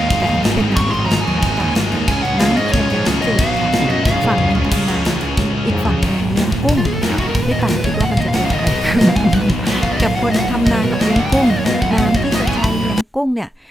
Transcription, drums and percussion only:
0.10 kick, crash
0.27 crash
0.44 snare, crash
0.60 crash
0.76 kick, crash
0.94 crash
1.10 snare, crash
1.27 crash
1.42 kick, crash
1.60 crash
1.75 snare, crash
1.92 crash
2.08 kick, crash
2.25 crash
2.39 snare, crash
2.57 crash
2.73 kick, crash
2.90 crash
3.05 snare, crash
3.22 crash
3.38 kick, crash
3.56 crash
3.72 snare, crash
3.90 crash
4.05 kick, snare
4.23 high tom
4.38 mid tom
4.55 floor tom
4.72 kick, crash
4.88 ride
5.05 snare, ride
5.21 ride
5.37 kick, snare
5.70 mid tom
5.85 floor tom
6.02 kick, open hi-hat
6.36 snare, open hi-hat
6.52 kick
6.69 kick, open hi-hat
6.85 kick
7.02 snare, open hi-hat
7.18 kick
7.35 kick, open hi-hat
7.67 snare, open hi-hat
7.84 kick
7.99 kick, open hi-hat
8.17 kick
8.33 snare, open hi-hat
8.50 kick
8.66 kick, open hi-hat
9.00 snare, open hi-hat
9.16 kick
9.32 kick, open hi-hat
9.50 kick
9.66 snare, open hi-hat
9.83 kick
10.00 kick, open hi-hat
10.33 snare, open hi-hat
10.67 kick, open hi-hat
11.00 snare, open hi-hat
11.16 kick
11.32 kick, open hi-hat
11.65 snare, open hi-hat
11.82 kick
11.98 kick, open hi-hat
12.14 kick
12.31 snare, open hi-hat
12.47 kick
12.64 kick, open hi-hat
12.97 snare, open hi-hat

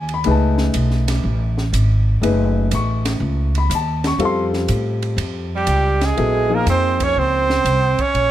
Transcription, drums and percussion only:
0.09 ride
0.24 ride
0.58 snare
0.74 hi-hat pedal, ride
0.91 snare
1.08 snare, ride
1.58 snare
1.73 hi-hat pedal, ride
2.23 ride
2.71 hi-hat pedal, ride
3.05 snare, ride
3.55 ride
3.71 hi-hat pedal, ride
4.04 snare, ride
4.20 ride
4.53 snare
4.68 hi-hat pedal, ride
5.02 ride
5.18 ride
5.67 hi-hat pedal, ride
6.01 snare, ride
6.17 ride
6.67 hi-hat pedal, ride
7.00 kick, ride
7.50 snare
7.65 hi-hat pedal, ride
7.99 kick, ride
8.15 ride

